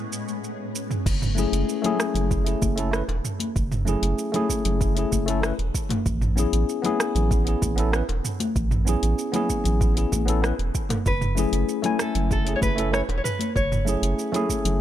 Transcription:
Already playing: A2 G#3 B3 C#4 E4 G#4
0.13 shaker
0.28 shaker
0.44 shaker
0.75 shaker
0.91 mid tom, shaker
1.06 F#1, kick, crash, shaker
1.22 mid tom, shaker
1.35 A3 C#4 E4, low conga, shaker
1.39 G#4
1.52 F#1, closed hi-hat, shaker
1.69 shaker
1.82 A3 C#4 E4, closed hi-hat, high conga, low conga, shaker
1.86 G#4
2.00 cross-stick, shaker
2.14 F#1, closed hi-hat, low conga, shaker
2.31 kick, shaker
2.44 A3 C#4 E4 G#4, closed hi-hat, shaker
2.62 F#1, kick, high conga, shaker
2.76 A3 C#4 E4 A4, closed hi-hat, shaker
2.91 A3 C#4 E4, cross-stick, shaker
2.95 B4
3.08 E1, closed hi-hat, high bongo
3.25 mid tom, shaker
3.40 closed hi-hat, high conga, shaker
3.56 F#1, kick, shaker
3.72 mid tom, shaker
3.85 A3 C#4 E4 G#4, low conga, shaker
4.02 F#1, closed hi-hat, shaker
4.19 shaker
4.32 A3 C#4 E4 G#4, closed hi-hat, high conga, low conga, shaker
4.50 kick, shaker
4.65 F#1, closed hi-hat, low conga, shaker
4.81 kick, shaker
4.95 A3 C#4 E4, closed hi-hat, shaker
4.99 G#4
5.12 F#1, kick, high conga, shaker
5.26 A3 C#4 E4 A4, closed hi-hat, shaker
5.42 A3 C#4 E4 B4, cross-stick, shaker
5.59 E1, closed hi-hat
5.75 kick, shaker
5.89 closed hi-hat, mid tom, high bongo, high conga, shaker
6.06 A1, kick, shaker
6.22 mid tom, shaker
6.36 B3 C#4 E4 G#4, low conga, shaker
6.53 A1, closed hi-hat, shaker
6.69 shaker
6.82 B3 C#4 E4, closed hi-hat, high conga, low conga, shaker
6.86 G#4
7.00 cross-stick, shaker
7.15 A1, closed hi-hat, low conga, shaker
7.31 kick, shaker
7.45 B3 C#4 E4 G#4, closed hi-hat, shaker
7.62 A1, kick, high conga, shaker
7.76 B3 C#4 E4 A4, closed hi-hat, shaker
7.91 B3 C#4 E4, cross-stick, shaker
7.95 B4
8.09 E1, closed hi-hat, high bongo
8.25 mid tom, shaker
8.40 closed hi-hat, high conga, shaker
8.56 A1, kick, shaker
8.71 mid tom, shaker
8.85 B3 C#4 E4 G#4, low conga, shaker
9.03 A1, closed hi-hat, shaker
9.19 shaker
9.32 B3 C#4 E4 G#4, closed hi-hat, high conga, low conga, shaker
9.50 kick, shaker
9.64 A1, closed hi-hat, low conga, shaker
9.81 kick, shaker
9.95 B3 C#4 E4 G#4, closed hi-hat, shaker
10.12 A1, kick, high bongo, high conga, shaker
10.26 B3 C#4 E4 A4, closed hi-hat, shaker
10.42 B3 C#4 E4 B4, cross-stick, shaker
10.59 E1, closed hi-hat
10.75 kick, shaker
10.89 closed hi-hat, mid tom, high bongo, high conga, shaker
11.06 F#1 B4, kick, shaker
11.21 mid tom, shaker
11.35 A3 C#4 E4 G#4, low conga, shaker
11.53 F#1, closed hi-hat, shaker
11.69 shaker
11.82 A3 C#4 E4 G#5, closed hi-hat, high conga, low conga, shaker
11.99 A4, cross-stick, shaker
12.15 F#1, closed hi-hat, low conga, shaker
12.31 A4, kick, shaker
12.45 A3 C#4 E4 G#4, closed hi-hat, shaker
12.56 C#5
12.61 F#1 B4, kick, high conga, shaker
12.76 A3 C#4 E4 A4, closed hi-hat, shaker
12.92 A3 C#4 E4 C#5, cross-stick, shaker
12.96 B4
13.09 E1, closed hi-hat, high bongo
13.17 C#5
13.24 B4, mid tom, shaker
13.39 closed hi-hat, high conga, shaker
13.56 F#1 C#5, kick, shaker
13.72 mid tom, shaker
13.85 A3 C#4 E4 G#4, low conga, shaker
14.02 F#1, closed hi-hat, shaker
14.19 shaker
14.32 A3 C#4 E4, closed hi-hat, high conga, low conga, shaker
14.36 G#4
14.49 kick, shaker
14.65 F#1, closed hi-hat, low conga, shaker

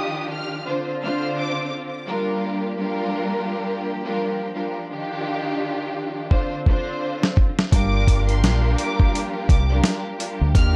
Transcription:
Already playing: D#3 F3 D4 F4 G4 D#6
0.32 F6
0.66 D3 C4 D4 F4 C5
1.02 D3 D4 F4 C5 F6
1.37 D6
2.07 F3 G3 A#3 D4 F4 G4 A#4
2.78 G3 D4 F4 A#4
4.05 G3 D4 F4 A#4
4.55 G3 D4 F4 A#4
4.90 D#3 D4 F4 G4
6.30 D3 C4 D4 F4 C5, kick
6.66 D3 D4 F4 C5, kick
7.23 snare
7.37 kick
7.59 snare
7.72 G1 F3 G3 A#3 D4 F4 G4 A#4 D6, kick, closed hi-hat
8.07 kick, closed hi-hat
8.28 C6, closed hi-hat
8.43 A#1 G3 D4 F4 A#4, snare, closed hi-hat
8.77 D6, closed hi-hat
9.00 kick
9.15 closed hi-hat
9.49 C2 D6, kick, closed hi-hat
9.69 G3 D4 F4 A#4
9.84 snare, closed hi-hat
10.19 G3 D4 F4 A#4, closed hi-hat
10.41 D2
10.54 D#2 D#3 F3 D4 F4 G4 A#4 F6, kick, closed hi-hat

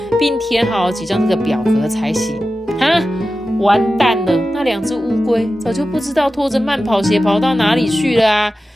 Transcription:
Already playing: G#4
0.12 A#4
0.62 G#3 B4
1.12 A3 F#4
1.40 B3
1.65 A3 A4
2.16 B4
2.41 A4
2.68 E3 G#4
2.94 F#3
3.20 G#3 F#4
3.47 A3
3.74 A#3 G4
4.01 F#4
4.28 C#4 E4
4.82 B3 D#4
5.10 A3
5.37 G#3
5.65 F#3
5.94 B3
6.50 A3
6.78 G#3
7.03 F#3 D#4
7.59 E3
7.87 D#3
8.15 E3 G#3 E4

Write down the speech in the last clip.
并填好几张这个表格才行。”哈，完蛋了！那两只乌龟早就不知道拖着慢跑鞋跑到哪里去了啊！